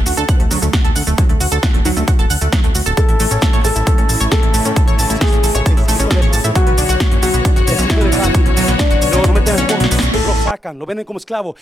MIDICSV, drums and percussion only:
0, 0, Header, 1, 2, 480
1, 0, Start_track
1, 0, Tempo, 447761
1, 1267, Time_signature, 4, 2, 24, 8
1, 11267, End_track
2, 0, Start_track
2, 0, Title_t, "Drums"
2, 67, Note_on_c, 9, 46, 95
2, 67, Note_on_c, 9, 82, 72
2, 175, Note_off_c, 9, 46, 0
2, 175, Note_off_c, 9, 82, 0
2, 187, Note_on_c, 9, 42, 49
2, 187, Note_on_c, 9, 82, 39
2, 295, Note_off_c, 9, 42, 0
2, 295, Note_off_c, 9, 82, 0
2, 307, Note_on_c, 9, 36, 120
2, 308, Note_on_c, 9, 42, 88
2, 308, Note_on_c, 9, 82, 29
2, 414, Note_off_c, 9, 36, 0
2, 415, Note_off_c, 9, 42, 0
2, 415, Note_off_c, 9, 82, 0
2, 428, Note_on_c, 9, 42, 50
2, 535, Note_off_c, 9, 42, 0
2, 547, Note_on_c, 9, 46, 107
2, 547, Note_on_c, 9, 82, 70
2, 655, Note_off_c, 9, 46, 0
2, 655, Note_off_c, 9, 82, 0
2, 668, Note_on_c, 9, 42, 52
2, 668, Note_on_c, 9, 82, 39
2, 775, Note_off_c, 9, 42, 0
2, 775, Note_off_c, 9, 82, 0
2, 787, Note_on_c, 9, 36, 117
2, 787, Note_on_c, 9, 38, 116
2, 787, Note_on_c, 9, 42, 85
2, 787, Note_on_c, 9, 82, 29
2, 894, Note_off_c, 9, 36, 0
2, 894, Note_off_c, 9, 38, 0
2, 894, Note_off_c, 9, 42, 0
2, 894, Note_off_c, 9, 82, 0
2, 907, Note_on_c, 9, 42, 49
2, 1014, Note_off_c, 9, 42, 0
2, 1027, Note_on_c, 9, 46, 96
2, 1027, Note_on_c, 9, 82, 72
2, 1134, Note_off_c, 9, 46, 0
2, 1134, Note_off_c, 9, 82, 0
2, 1147, Note_on_c, 9, 42, 52
2, 1147, Note_on_c, 9, 82, 41
2, 1254, Note_off_c, 9, 42, 0
2, 1254, Note_off_c, 9, 82, 0
2, 1267, Note_on_c, 9, 36, 124
2, 1267, Note_on_c, 9, 42, 85
2, 1267, Note_on_c, 9, 82, 30
2, 1374, Note_off_c, 9, 36, 0
2, 1374, Note_off_c, 9, 42, 0
2, 1374, Note_off_c, 9, 82, 0
2, 1387, Note_on_c, 9, 42, 49
2, 1494, Note_off_c, 9, 42, 0
2, 1507, Note_on_c, 9, 46, 105
2, 1507, Note_on_c, 9, 82, 74
2, 1614, Note_off_c, 9, 46, 0
2, 1614, Note_off_c, 9, 82, 0
2, 1627, Note_on_c, 9, 42, 49
2, 1627, Note_on_c, 9, 82, 41
2, 1734, Note_off_c, 9, 42, 0
2, 1734, Note_off_c, 9, 82, 0
2, 1747, Note_on_c, 9, 36, 123
2, 1748, Note_on_c, 9, 38, 117
2, 1748, Note_on_c, 9, 42, 83
2, 1748, Note_on_c, 9, 82, 31
2, 1854, Note_off_c, 9, 36, 0
2, 1855, Note_off_c, 9, 38, 0
2, 1855, Note_off_c, 9, 42, 0
2, 1855, Note_off_c, 9, 82, 0
2, 1867, Note_on_c, 9, 42, 48
2, 1975, Note_off_c, 9, 42, 0
2, 1987, Note_on_c, 9, 46, 96
2, 1987, Note_on_c, 9, 63, 63
2, 1987, Note_on_c, 9, 82, 74
2, 2094, Note_off_c, 9, 46, 0
2, 2094, Note_off_c, 9, 63, 0
2, 2094, Note_off_c, 9, 82, 0
2, 2108, Note_on_c, 9, 42, 48
2, 2108, Note_on_c, 9, 82, 39
2, 2215, Note_off_c, 9, 42, 0
2, 2215, Note_off_c, 9, 82, 0
2, 2227, Note_on_c, 9, 36, 118
2, 2228, Note_on_c, 9, 42, 85
2, 2228, Note_on_c, 9, 82, 31
2, 2334, Note_off_c, 9, 36, 0
2, 2335, Note_off_c, 9, 42, 0
2, 2335, Note_off_c, 9, 82, 0
2, 2348, Note_on_c, 9, 42, 48
2, 2455, Note_off_c, 9, 42, 0
2, 2468, Note_on_c, 9, 46, 107
2, 2468, Note_on_c, 9, 82, 73
2, 2575, Note_off_c, 9, 46, 0
2, 2575, Note_off_c, 9, 82, 0
2, 2588, Note_on_c, 9, 42, 48
2, 2588, Note_on_c, 9, 82, 42
2, 2695, Note_off_c, 9, 42, 0
2, 2695, Note_off_c, 9, 82, 0
2, 2707, Note_on_c, 9, 36, 120
2, 2708, Note_on_c, 9, 38, 112
2, 2708, Note_on_c, 9, 42, 83
2, 2708, Note_on_c, 9, 82, 30
2, 2814, Note_off_c, 9, 36, 0
2, 2815, Note_off_c, 9, 38, 0
2, 2815, Note_off_c, 9, 42, 0
2, 2815, Note_off_c, 9, 82, 0
2, 2828, Note_on_c, 9, 42, 48
2, 2935, Note_off_c, 9, 42, 0
2, 2948, Note_on_c, 9, 46, 94
2, 2948, Note_on_c, 9, 82, 74
2, 3055, Note_off_c, 9, 46, 0
2, 3055, Note_off_c, 9, 82, 0
2, 3068, Note_on_c, 9, 42, 49
2, 3068, Note_on_c, 9, 82, 42
2, 3176, Note_off_c, 9, 42, 0
2, 3176, Note_off_c, 9, 82, 0
2, 3187, Note_on_c, 9, 36, 122
2, 3188, Note_on_c, 9, 42, 85
2, 3188, Note_on_c, 9, 82, 32
2, 3294, Note_off_c, 9, 36, 0
2, 3295, Note_off_c, 9, 42, 0
2, 3295, Note_off_c, 9, 82, 0
2, 3308, Note_on_c, 9, 42, 51
2, 3415, Note_off_c, 9, 42, 0
2, 3428, Note_on_c, 9, 46, 103
2, 3428, Note_on_c, 9, 82, 77
2, 3535, Note_off_c, 9, 46, 0
2, 3535, Note_off_c, 9, 82, 0
2, 3548, Note_on_c, 9, 42, 50
2, 3548, Note_on_c, 9, 82, 42
2, 3655, Note_off_c, 9, 42, 0
2, 3655, Note_off_c, 9, 82, 0
2, 3667, Note_on_c, 9, 36, 114
2, 3668, Note_on_c, 9, 38, 113
2, 3668, Note_on_c, 9, 42, 85
2, 3668, Note_on_c, 9, 82, 31
2, 3774, Note_off_c, 9, 36, 0
2, 3775, Note_off_c, 9, 38, 0
2, 3775, Note_off_c, 9, 42, 0
2, 3775, Note_off_c, 9, 82, 0
2, 3788, Note_on_c, 9, 42, 51
2, 3895, Note_off_c, 9, 42, 0
2, 3908, Note_on_c, 9, 46, 93
2, 3908, Note_on_c, 9, 82, 77
2, 4015, Note_off_c, 9, 46, 0
2, 4015, Note_off_c, 9, 82, 0
2, 4028, Note_on_c, 9, 42, 49
2, 4028, Note_on_c, 9, 82, 43
2, 4135, Note_off_c, 9, 42, 0
2, 4135, Note_off_c, 9, 82, 0
2, 4147, Note_on_c, 9, 36, 115
2, 4148, Note_on_c, 9, 42, 89
2, 4148, Note_on_c, 9, 82, 33
2, 4254, Note_off_c, 9, 36, 0
2, 4255, Note_off_c, 9, 42, 0
2, 4255, Note_off_c, 9, 82, 0
2, 4268, Note_on_c, 9, 42, 51
2, 4375, Note_off_c, 9, 42, 0
2, 4387, Note_on_c, 9, 46, 104
2, 4387, Note_on_c, 9, 82, 74
2, 4495, Note_off_c, 9, 46, 0
2, 4495, Note_off_c, 9, 82, 0
2, 4507, Note_on_c, 9, 42, 50
2, 4507, Note_on_c, 9, 82, 43
2, 4615, Note_off_c, 9, 42, 0
2, 4615, Note_off_c, 9, 82, 0
2, 4627, Note_on_c, 9, 36, 114
2, 4627, Note_on_c, 9, 38, 110
2, 4627, Note_on_c, 9, 42, 88
2, 4627, Note_on_c, 9, 82, 32
2, 4734, Note_off_c, 9, 36, 0
2, 4735, Note_off_c, 9, 38, 0
2, 4735, Note_off_c, 9, 42, 0
2, 4735, Note_off_c, 9, 82, 0
2, 4747, Note_on_c, 9, 42, 50
2, 4854, Note_off_c, 9, 42, 0
2, 4867, Note_on_c, 9, 46, 90
2, 4867, Note_on_c, 9, 82, 78
2, 4974, Note_off_c, 9, 46, 0
2, 4974, Note_off_c, 9, 82, 0
2, 4987, Note_on_c, 9, 42, 49
2, 4987, Note_on_c, 9, 82, 44
2, 5094, Note_off_c, 9, 42, 0
2, 5094, Note_off_c, 9, 82, 0
2, 5107, Note_on_c, 9, 36, 118
2, 5107, Note_on_c, 9, 42, 90
2, 5107, Note_on_c, 9, 82, 33
2, 5214, Note_off_c, 9, 36, 0
2, 5214, Note_off_c, 9, 42, 0
2, 5214, Note_off_c, 9, 82, 0
2, 5227, Note_on_c, 9, 42, 52
2, 5334, Note_off_c, 9, 42, 0
2, 5347, Note_on_c, 9, 46, 98
2, 5347, Note_on_c, 9, 82, 76
2, 5455, Note_off_c, 9, 46, 0
2, 5455, Note_off_c, 9, 82, 0
2, 5467, Note_on_c, 9, 42, 50
2, 5467, Note_on_c, 9, 82, 44
2, 5575, Note_off_c, 9, 42, 0
2, 5575, Note_off_c, 9, 82, 0
2, 5587, Note_on_c, 9, 36, 115
2, 5588, Note_on_c, 9, 38, 111
2, 5588, Note_on_c, 9, 42, 89
2, 5588, Note_on_c, 9, 82, 32
2, 5694, Note_off_c, 9, 36, 0
2, 5695, Note_off_c, 9, 38, 0
2, 5695, Note_off_c, 9, 42, 0
2, 5695, Note_off_c, 9, 82, 0
2, 5707, Note_on_c, 9, 42, 52
2, 5815, Note_off_c, 9, 42, 0
2, 5828, Note_on_c, 9, 46, 89
2, 5828, Note_on_c, 9, 82, 77
2, 5935, Note_off_c, 9, 46, 0
2, 5935, Note_off_c, 9, 82, 0
2, 5948, Note_on_c, 9, 42, 50
2, 5948, Note_on_c, 9, 82, 44
2, 6055, Note_off_c, 9, 42, 0
2, 6055, Note_off_c, 9, 82, 0
2, 6067, Note_on_c, 9, 36, 115
2, 6067, Note_on_c, 9, 42, 91
2, 6067, Note_on_c, 9, 82, 32
2, 6174, Note_off_c, 9, 36, 0
2, 6175, Note_off_c, 9, 42, 0
2, 6175, Note_off_c, 9, 82, 0
2, 6187, Note_on_c, 9, 42, 52
2, 6294, Note_off_c, 9, 42, 0
2, 6307, Note_on_c, 9, 46, 100
2, 6307, Note_on_c, 9, 82, 79
2, 6415, Note_off_c, 9, 46, 0
2, 6415, Note_off_c, 9, 82, 0
2, 6427, Note_on_c, 9, 42, 53
2, 6427, Note_on_c, 9, 82, 43
2, 6534, Note_off_c, 9, 42, 0
2, 6534, Note_off_c, 9, 82, 0
2, 6546, Note_on_c, 9, 36, 112
2, 6547, Note_on_c, 9, 38, 109
2, 6547, Note_on_c, 9, 42, 86
2, 6547, Note_on_c, 9, 82, 33
2, 6654, Note_off_c, 9, 36, 0
2, 6654, Note_off_c, 9, 38, 0
2, 6654, Note_off_c, 9, 42, 0
2, 6654, Note_off_c, 9, 82, 0
2, 6667, Note_on_c, 9, 42, 53
2, 6775, Note_off_c, 9, 42, 0
2, 6787, Note_on_c, 9, 46, 89
2, 6787, Note_on_c, 9, 82, 79
2, 6894, Note_off_c, 9, 46, 0
2, 6894, Note_off_c, 9, 82, 0
2, 6907, Note_on_c, 9, 42, 52
2, 6907, Note_on_c, 9, 82, 44
2, 7014, Note_off_c, 9, 42, 0
2, 7014, Note_off_c, 9, 82, 0
2, 7026, Note_on_c, 9, 36, 114
2, 7027, Note_on_c, 9, 42, 95
2, 7027, Note_on_c, 9, 82, 31
2, 7134, Note_off_c, 9, 36, 0
2, 7134, Note_off_c, 9, 42, 0
2, 7134, Note_off_c, 9, 82, 0
2, 7147, Note_on_c, 9, 42, 54
2, 7254, Note_off_c, 9, 42, 0
2, 7267, Note_on_c, 9, 46, 99
2, 7267, Note_on_c, 9, 82, 72
2, 7374, Note_off_c, 9, 46, 0
2, 7374, Note_off_c, 9, 82, 0
2, 7387, Note_on_c, 9, 42, 53
2, 7387, Note_on_c, 9, 82, 43
2, 7494, Note_off_c, 9, 42, 0
2, 7494, Note_off_c, 9, 82, 0
2, 7506, Note_on_c, 9, 36, 115
2, 7507, Note_on_c, 9, 38, 115
2, 7507, Note_on_c, 9, 42, 92
2, 7507, Note_on_c, 9, 82, 31
2, 7613, Note_off_c, 9, 36, 0
2, 7614, Note_off_c, 9, 38, 0
2, 7614, Note_off_c, 9, 42, 0
2, 7614, Note_off_c, 9, 82, 0
2, 7627, Note_on_c, 9, 42, 54
2, 7734, Note_off_c, 9, 42, 0
2, 7747, Note_on_c, 9, 46, 88
2, 7747, Note_on_c, 9, 82, 75
2, 7854, Note_off_c, 9, 46, 0
2, 7854, Note_off_c, 9, 82, 0
2, 7867, Note_on_c, 9, 42, 52
2, 7867, Note_on_c, 9, 82, 41
2, 7974, Note_off_c, 9, 42, 0
2, 7974, Note_off_c, 9, 82, 0
2, 7986, Note_on_c, 9, 36, 111
2, 7987, Note_on_c, 9, 42, 93
2, 7987, Note_on_c, 9, 82, 32
2, 8093, Note_off_c, 9, 36, 0
2, 8094, Note_off_c, 9, 42, 0
2, 8094, Note_off_c, 9, 82, 0
2, 8107, Note_on_c, 9, 42, 54
2, 8214, Note_off_c, 9, 42, 0
2, 8227, Note_on_c, 9, 46, 98
2, 8227, Note_on_c, 9, 82, 76
2, 8334, Note_off_c, 9, 46, 0
2, 8334, Note_off_c, 9, 82, 0
2, 8346, Note_on_c, 9, 42, 54
2, 8346, Note_on_c, 9, 82, 44
2, 8454, Note_off_c, 9, 42, 0
2, 8454, Note_off_c, 9, 82, 0
2, 8466, Note_on_c, 9, 36, 110
2, 8467, Note_on_c, 9, 38, 115
2, 8467, Note_on_c, 9, 42, 94
2, 8467, Note_on_c, 9, 82, 31
2, 8573, Note_off_c, 9, 36, 0
2, 8574, Note_off_c, 9, 38, 0
2, 8574, Note_off_c, 9, 42, 0
2, 8574, Note_off_c, 9, 82, 0
2, 8586, Note_on_c, 9, 42, 54
2, 8693, Note_off_c, 9, 42, 0
2, 8707, Note_on_c, 9, 46, 88
2, 8707, Note_on_c, 9, 82, 75
2, 8814, Note_off_c, 9, 46, 0
2, 8814, Note_off_c, 9, 82, 0
2, 8827, Note_on_c, 9, 42, 53
2, 8827, Note_on_c, 9, 82, 43
2, 8934, Note_off_c, 9, 42, 0
2, 8934, Note_off_c, 9, 82, 0
2, 8946, Note_on_c, 9, 36, 122
2, 8946, Note_on_c, 9, 42, 94
2, 8946, Note_on_c, 9, 82, 32
2, 9053, Note_off_c, 9, 36, 0
2, 9054, Note_off_c, 9, 42, 0
2, 9054, Note_off_c, 9, 82, 0
2, 9066, Note_on_c, 9, 42, 55
2, 9173, Note_off_c, 9, 42, 0
2, 9186, Note_on_c, 9, 46, 101
2, 9186, Note_on_c, 9, 82, 73
2, 9293, Note_off_c, 9, 46, 0
2, 9293, Note_off_c, 9, 82, 0
2, 9306, Note_on_c, 9, 38, 36
2, 9306, Note_on_c, 9, 42, 55
2, 9306, Note_on_c, 9, 82, 40
2, 9413, Note_off_c, 9, 38, 0
2, 9413, Note_off_c, 9, 42, 0
2, 9413, Note_off_c, 9, 82, 0
2, 9426, Note_on_c, 9, 36, 111
2, 9426, Note_on_c, 9, 38, 119
2, 9426, Note_on_c, 9, 42, 94
2, 9426, Note_on_c, 9, 82, 31
2, 9533, Note_off_c, 9, 38, 0
2, 9533, Note_off_c, 9, 42, 0
2, 9533, Note_off_c, 9, 82, 0
2, 9534, Note_off_c, 9, 36, 0
2, 9546, Note_on_c, 9, 42, 56
2, 9653, Note_off_c, 9, 42, 0
2, 9667, Note_on_c, 9, 46, 92
2, 9667, Note_on_c, 9, 82, 71
2, 9774, Note_off_c, 9, 46, 0
2, 9774, Note_off_c, 9, 82, 0
2, 9787, Note_on_c, 9, 42, 53
2, 9787, Note_on_c, 9, 82, 41
2, 9894, Note_off_c, 9, 42, 0
2, 9894, Note_off_c, 9, 82, 0
2, 9906, Note_on_c, 9, 36, 110
2, 9907, Note_on_c, 9, 42, 96
2, 9907, Note_on_c, 9, 82, 31
2, 10013, Note_off_c, 9, 36, 0
2, 10014, Note_off_c, 9, 42, 0
2, 10014, Note_off_c, 9, 82, 0
2, 10027, Note_on_c, 9, 42, 56
2, 10134, Note_off_c, 9, 42, 0
2, 10147, Note_on_c, 9, 46, 104
2, 10147, Note_on_c, 9, 82, 73
2, 10254, Note_off_c, 9, 46, 0
2, 10254, Note_off_c, 9, 82, 0
2, 10267, Note_on_c, 9, 42, 56
2, 10267, Note_on_c, 9, 82, 41
2, 10374, Note_off_c, 9, 42, 0
2, 10374, Note_off_c, 9, 82, 0
2, 10387, Note_on_c, 9, 38, 65
2, 10387, Note_on_c, 9, 42, 96
2, 10387, Note_on_c, 9, 82, 30
2, 10494, Note_off_c, 9, 38, 0
2, 10494, Note_off_c, 9, 42, 0
2, 10494, Note_off_c, 9, 82, 0
2, 10506, Note_on_c, 9, 42, 56
2, 10546, Note_on_c, 9, 38, 84
2, 10614, Note_off_c, 9, 42, 0
2, 10626, Note_on_c, 9, 46, 87
2, 10626, Note_on_c, 9, 82, 73
2, 10653, Note_off_c, 9, 38, 0
2, 10706, Note_on_c, 9, 38, 98
2, 10733, Note_off_c, 9, 46, 0
2, 10733, Note_off_c, 9, 82, 0
2, 10746, Note_on_c, 9, 42, 55
2, 10746, Note_on_c, 9, 82, 42
2, 10813, Note_off_c, 9, 38, 0
2, 10854, Note_off_c, 9, 42, 0
2, 10854, Note_off_c, 9, 82, 0
2, 10866, Note_on_c, 9, 49, 75
2, 10974, Note_off_c, 9, 49, 0
2, 11267, End_track
0, 0, End_of_file